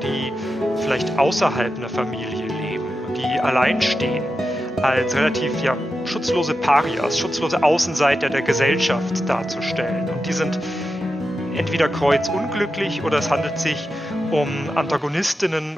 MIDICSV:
0, 0, Header, 1, 2, 480
1, 0, Start_track
1, 0, Key_signature, 4, "major"
1, 0, Tempo, 758534
1, 1583, Time_signature, 4, 2, 24, 8
1, 3508, Tempo, 729927
1, 5428, Tempo, 824176
1, 5908, Tempo, 756620
1, 6388, Tempo, 737101
1, 9268, Tempo, 820793
1, 9568, End_track
2, 0, Start_track
2, 0, Title_t, "Nylon-string guitar"
2, 0, Program_c, 0, 24
2, 22, Note_on_c, 0, 68, 97
2, 26, Note_on_c, 0, 57, 61
2, 27, Note_on_c, 0, 66, 72
2, 138, Note_off_c, 0, 68, 0
2, 141, Note_on_c, 0, 69, 95
2, 260, Note_off_c, 0, 57, 0
2, 265, Note_off_c, 0, 66, 0
2, 267, Note_on_c, 0, 57, 58
2, 273, Note_on_c, 0, 66, 61
2, 376, Note_off_c, 0, 69, 0
2, 386, Note_on_c, 0, 68, 89
2, 389, Note_on_c, 0, 64, 60
2, 508, Note_off_c, 0, 57, 0
2, 509, Note_off_c, 0, 66, 0
2, 515, Note_on_c, 0, 57, 61
2, 517, Note_on_c, 0, 66, 69
2, 615, Note_off_c, 0, 68, 0
2, 618, Note_off_c, 0, 66, 0
2, 626, Note_on_c, 0, 66, 85
2, 630, Note_on_c, 0, 52, 70
2, 743, Note_off_c, 0, 52, 0
2, 743, Note_off_c, 0, 57, 0
2, 748, Note_off_c, 0, 66, 0
2, 750, Note_on_c, 0, 57, 63
2, 755, Note_on_c, 0, 66, 72
2, 858, Note_off_c, 0, 57, 0
2, 865, Note_on_c, 0, 57, 68
2, 974, Note_off_c, 0, 57, 0
2, 974, Note_off_c, 0, 66, 0
2, 982, Note_on_c, 0, 57, 71
2, 982, Note_on_c, 0, 66, 71
2, 1099, Note_off_c, 0, 64, 0
2, 1215, Note_off_c, 0, 57, 0
2, 1219, Note_off_c, 0, 66, 0
2, 1222, Note_on_c, 0, 57, 64
2, 1227, Note_on_c, 0, 66, 74
2, 1345, Note_on_c, 0, 64, 73
2, 1460, Note_off_c, 0, 57, 0
2, 1460, Note_off_c, 0, 66, 0
2, 1467, Note_on_c, 0, 57, 56
2, 1468, Note_on_c, 0, 66, 70
2, 1574, Note_off_c, 0, 57, 0
2, 1574, Note_off_c, 0, 66, 0
2, 1579, Note_on_c, 0, 69, 101
2, 1583, Note_on_c, 0, 51, 86
2, 1585, Note_off_c, 0, 64, 0
2, 1700, Note_off_c, 0, 51, 0
2, 1711, Note_on_c, 0, 59, 59
2, 1712, Note_on_c, 0, 66, 67
2, 1818, Note_off_c, 0, 59, 0
2, 1825, Note_on_c, 0, 59, 66
2, 1938, Note_off_c, 0, 59, 0
2, 1945, Note_off_c, 0, 66, 0
2, 1946, Note_on_c, 0, 59, 62
2, 1953, Note_on_c, 0, 66, 74
2, 2038, Note_off_c, 0, 69, 0
2, 2048, Note_on_c, 0, 78, 111
2, 2165, Note_off_c, 0, 59, 0
2, 2168, Note_off_c, 0, 66, 0
2, 2172, Note_off_c, 0, 78, 0
2, 2172, Note_on_c, 0, 59, 62
2, 2176, Note_on_c, 0, 66, 68
2, 2177, Note_on_c, 0, 76, 104
2, 2289, Note_off_c, 0, 76, 0
2, 2291, Note_on_c, 0, 75, 107
2, 2295, Note_on_c, 0, 57, 71
2, 2407, Note_off_c, 0, 59, 0
2, 2410, Note_off_c, 0, 66, 0
2, 2412, Note_off_c, 0, 75, 0
2, 2414, Note_on_c, 0, 59, 68
2, 2414, Note_on_c, 0, 73, 95
2, 2417, Note_on_c, 0, 66, 60
2, 2534, Note_off_c, 0, 73, 0
2, 2535, Note_on_c, 0, 51, 76
2, 2536, Note_on_c, 0, 71, 107
2, 2649, Note_off_c, 0, 59, 0
2, 2653, Note_off_c, 0, 66, 0
2, 2656, Note_off_c, 0, 51, 0
2, 2657, Note_on_c, 0, 59, 67
2, 2660, Note_on_c, 0, 66, 68
2, 2772, Note_off_c, 0, 71, 0
2, 2773, Note_off_c, 0, 59, 0
2, 2777, Note_on_c, 0, 75, 113
2, 2781, Note_on_c, 0, 59, 74
2, 2892, Note_off_c, 0, 59, 0
2, 2896, Note_off_c, 0, 66, 0
2, 2900, Note_on_c, 0, 59, 64
2, 2904, Note_on_c, 0, 66, 79
2, 3014, Note_off_c, 0, 75, 0
2, 3021, Note_on_c, 0, 75, 119
2, 3029, Note_off_c, 0, 57, 0
2, 3139, Note_off_c, 0, 75, 0
2, 3140, Note_off_c, 0, 59, 0
2, 3140, Note_off_c, 0, 66, 0
2, 3142, Note_on_c, 0, 71, 105
2, 3147, Note_on_c, 0, 66, 76
2, 3148, Note_on_c, 0, 59, 73
2, 3254, Note_off_c, 0, 71, 0
2, 3257, Note_on_c, 0, 73, 119
2, 3265, Note_on_c, 0, 57, 74
2, 3374, Note_off_c, 0, 59, 0
2, 3377, Note_off_c, 0, 66, 0
2, 3381, Note_off_c, 0, 73, 0
2, 3381, Note_on_c, 0, 59, 66
2, 3383, Note_on_c, 0, 71, 96
2, 3384, Note_on_c, 0, 66, 77
2, 3492, Note_off_c, 0, 59, 0
2, 3494, Note_off_c, 0, 66, 0
2, 3500, Note_off_c, 0, 71, 0
2, 3503, Note_on_c, 0, 73, 115
2, 3506, Note_off_c, 0, 57, 0
2, 3507, Note_on_c, 0, 52, 85
2, 3626, Note_off_c, 0, 52, 0
2, 3632, Note_on_c, 0, 64, 68
2, 3635, Note_on_c, 0, 59, 66
2, 3742, Note_off_c, 0, 59, 0
2, 3750, Note_on_c, 0, 59, 73
2, 3873, Note_off_c, 0, 59, 0
2, 3876, Note_off_c, 0, 64, 0
2, 3881, Note_on_c, 0, 59, 60
2, 3884, Note_on_c, 0, 64, 72
2, 3970, Note_off_c, 0, 73, 0
2, 3993, Note_on_c, 0, 71, 99
2, 4116, Note_off_c, 0, 59, 0
2, 4119, Note_off_c, 0, 64, 0
2, 4124, Note_on_c, 0, 59, 63
2, 4127, Note_on_c, 0, 64, 64
2, 4221, Note_off_c, 0, 71, 0
2, 4225, Note_off_c, 0, 64, 0
2, 4230, Note_on_c, 0, 69, 93
2, 4235, Note_on_c, 0, 64, 66
2, 4350, Note_off_c, 0, 59, 0
2, 4351, Note_off_c, 0, 64, 0
2, 4357, Note_on_c, 0, 59, 64
2, 4360, Note_on_c, 0, 64, 71
2, 4459, Note_off_c, 0, 69, 0
2, 4478, Note_on_c, 0, 47, 71
2, 4481, Note_on_c, 0, 68, 88
2, 4585, Note_off_c, 0, 59, 0
2, 4590, Note_off_c, 0, 47, 0
2, 4590, Note_off_c, 0, 64, 0
2, 4593, Note_on_c, 0, 59, 74
2, 4598, Note_on_c, 0, 64, 70
2, 4703, Note_off_c, 0, 59, 0
2, 4711, Note_on_c, 0, 59, 69
2, 4831, Note_off_c, 0, 59, 0
2, 4834, Note_off_c, 0, 64, 0
2, 4839, Note_on_c, 0, 59, 68
2, 4842, Note_on_c, 0, 64, 78
2, 5065, Note_off_c, 0, 59, 0
2, 5066, Note_off_c, 0, 64, 0
2, 5072, Note_on_c, 0, 59, 67
2, 5075, Note_on_c, 0, 64, 67
2, 5165, Note_off_c, 0, 68, 0
2, 5184, Note_off_c, 0, 64, 0
2, 5192, Note_on_c, 0, 64, 82
2, 5309, Note_off_c, 0, 59, 0
2, 5312, Note_off_c, 0, 64, 0
2, 5317, Note_on_c, 0, 59, 68
2, 5320, Note_on_c, 0, 64, 72
2, 5423, Note_off_c, 0, 59, 0
2, 5424, Note_off_c, 0, 64, 0
2, 5435, Note_on_c, 0, 46, 92
2, 5438, Note_on_c, 0, 70, 105
2, 5543, Note_off_c, 0, 46, 0
2, 5556, Note_on_c, 0, 54, 59
2, 5560, Note_on_c, 0, 64, 70
2, 5669, Note_off_c, 0, 54, 0
2, 5676, Note_on_c, 0, 54, 77
2, 5794, Note_off_c, 0, 54, 0
2, 5794, Note_off_c, 0, 64, 0
2, 5800, Note_on_c, 0, 54, 58
2, 5803, Note_on_c, 0, 64, 65
2, 5893, Note_off_c, 0, 70, 0
2, 5909, Note_on_c, 0, 76, 105
2, 6039, Note_off_c, 0, 54, 0
2, 6042, Note_off_c, 0, 64, 0
2, 6047, Note_on_c, 0, 54, 63
2, 6050, Note_on_c, 0, 64, 65
2, 6168, Note_on_c, 0, 52, 61
2, 6276, Note_off_c, 0, 54, 0
2, 6279, Note_off_c, 0, 64, 0
2, 6284, Note_on_c, 0, 54, 56
2, 6286, Note_on_c, 0, 64, 58
2, 6369, Note_off_c, 0, 76, 0
2, 6384, Note_off_c, 0, 54, 0
2, 6386, Note_off_c, 0, 64, 0
2, 6397, Note_off_c, 0, 52, 0
2, 6402, Note_on_c, 0, 47, 83
2, 6405, Note_on_c, 0, 71, 98
2, 6514, Note_off_c, 0, 47, 0
2, 6526, Note_on_c, 0, 54, 70
2, 6528, Note_on_c, 0, 63, 66
2, 6630, Note_off_c, 0, 71, 0
2, 6641, Note_off_c, 0, 54, 0
2, 6646, Note_on_c, 0, 75, 96
2, 6649, Note_on_c, 0, 54, 65
2, 6757, Note_off_c, 0, 54, 0
2, 6758, Note_off_c, 0, 63, 0
2, 6764, Note_on_c, 0, 54, 66
2, 6767, Note_on_c, 0, 63, 71
2, 6873, Note_off_c, 0, 75, 0
2, 6887, Note_on_c, 0, 73, 97
2, 7008, Note_off_c, 0, 54, 0
2, 7009, Note_off_c, 0, 63, 0
2, 7015, Note_on_c, 0, 54, 69
2, 7018, Note_on_c, 0, 63, 64
2, 7141, Note_on_c, 0, 59, 70
2, 7249, Note_off_c, 0, 63, 0
2, 7250, Note_off_c, 0, 54, 0
2, 7257, Note_on_c, 0, 54, 64
2, 7257, Note_on_c, 0, 63, 64
2, 7349, Note_off_c, 0, 73, 0
2, 7359, Note_off_c, 0, 54, 0
2, 7359, Note_off_c, 0, 63, 0
2, 7373, Note_off_c, 0, 59, 0
2, 7374, Note_on_c, 0, 71, 93
2, 7379, Note_on_c, 0, 44, 72
2, 7488, Note_off_c, 0, 44, 0
2, 7493, Note_on_c, 0, 52, 58
2, 7499, Note_on_c, 0, 62, 61
2, 7609, Note_off_c, 0, 52, 0
2, 7617, Note_on_c, 0, 52, 66
2, 7716, Note_off_c, 0, 71, 0
2, 7724, Note_off_c, 0, 52, 0
2, 7731, Note_off_c, 0, 62, 0
2, 7732, Note_on_c, 0, 52, 52
2, 7733, Note_on_c, 0, 76, 94
2, 7739, Note_on_c, 0, 62, 57
2, 7846, Note_off_c, 0, 76, 0
2, 7849, Note_on_c, 0, 80, 95
2, 7965, Note_off_c, 0, 52, 0
2, 7969, Note_off_c, 0, 62, 0
2, 7973, Note_on_c, 0, 52, 52
2, 7977, Note_on_c, 0, 62, 60
2, 8085, Note_off_c, 0, 62, 0
2, 8087, Note_on_c, 0, 50, 51
2, 8196, Note_off_c, 0, 52, 0
2, 8204, Note_on_c, 0, 52, 54
2, 8208, Note_on_c, 0, 62, 57
2, 8298, Note_off_c, 0, 80, 0
2, 8306, Note_off_c, 0, 52, 0
2, 8309, Note_off_c, 0, 62, 0
2, 8313, Note_on_c, 0, 73, 90
2, 8316, Note_on_c, 0, 45, 63
2, 8318, Note_off_c, 0, 50, 0
2, 8429, Note_off_c, 0, 45, 0
2, 8431, Note_off_c, 0, 73, 0
2, 8440, Note_on_c, 0, 75, 86
2, 8444, Note_on_c, 0, 52, 57
2, 8447, Note_on_c, 0, 61, 66
2, 8550, Note_off_c, 0, 52, 0
2, 8552, Note_on_c, 0, 76, 95
2, 8555, Note_off_c, 0, 75, 0
2, 8558, Note_on_c, 0, 52, 54
2, 8669, Note_off_c, 0, 52, 0
2, 8670, Note_off_c, 0, 61, 0
2, 8676, Note_on_c, 0, 52, 57
2, 8679, Note_on_c, 0, 61, 57
2, 8780, Note_off_c, 0, 76, 0
2, 8783, Note_on_c, 0, 73, 96
2, 8893, Note_off_c, 0, 52, 0
2, 8897, Note_off_c, 0, 61, 0
2, 8901, Note_on_c, 0, 52, 50
2, 8904, Note_on_c, 0, 61, 66
2, 9029, Note_on_c, 0, 57, 61
2, 9134, Note_off_c, 0, 52, 0
2, 9137, Note_off_c, 0, 61, 0
2, 9142, Note_on_c, 0, 52, 52
2, 9145, Note_on_c, 0, 61, 57
2, 9247, Note_off_c, 0, 73, 0
2, 9255, Note_off_c, 0, 52, 0
2, 9256, Note_off_c, 0, 61, 0
2, 9264, Note_off_c, 0, 57, 0
2, 9264, Note_on_c, 0, 64, 77
2, 9267, Note_on_c, 0, 45, 76
2, 9379, Note_on_c, 0, 52, 45
2, 9380, Note_off_c, 0, 45, 0
2, 9384, Note_on_c, 0, 60, 45
2, 9497, Note_off_c, 0, 52, 0
2, 9504, Note_on_c, 0, 52, 52
2, 9568, Note_off_c, 0, 52, 0
2, 9568, Note_off_c, 0, 60, 0
2, 9568, Note_off_c, 0, 64, 0
2, 9568, End_track
0, 0, End_of_file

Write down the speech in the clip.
die vielleicht außerhalb einer Familie leben, die allein stehen, als relativ ja, schutzlose Parias, schutzlose Außenseiter der Gesellschaft darzustellen. Und die sind entweder kreuzunglücklich oder es handelt sich um Antagonistinnen